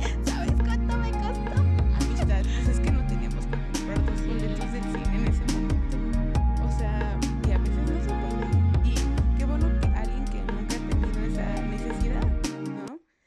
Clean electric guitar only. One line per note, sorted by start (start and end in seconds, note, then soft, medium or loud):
0.00 0.70 G#5 loud
0.27 1.57 C#4 medium
0.48 1.79 A#3 medium
0.92 2.22 C#5 medium
1.13 2.44 G#5 loud
2.00 2.87 C#4 medium
2.21 2.87 A#3 medium
2.66 2.87 C#5 medium
2.87 4.18 G5 loud
3.74 5.05 D#4 loud
3.96 5.26 C#4 medium
4.39 5.70 D#5 medium
4.61 5.92 G5 loud
5.48 6.35 D#4 medium
5.71 6.36 C#4 medium
6.13 6.35 D#5 medium
6.35 7.65 G#5 loud
7.23 8.53 C#4 loud
7.44 8.74 A#3 medium
7.87 9.18 C#5 medium
8.09 9.39 G#5 loud
8.96 9.83 C#4 medium
9.17 9.83 A#3 medium
9.61 9.83 C#5 medium
9.83 11.13 G5 loud
10.70 12.00 D#4 loud
10.92 12.22 C#4 medium
11.35 12.65 D#5 medium
11.57 12.87 G5 loud
12.44 12.88 D#4 medium
12.66 12.88 C#4 medium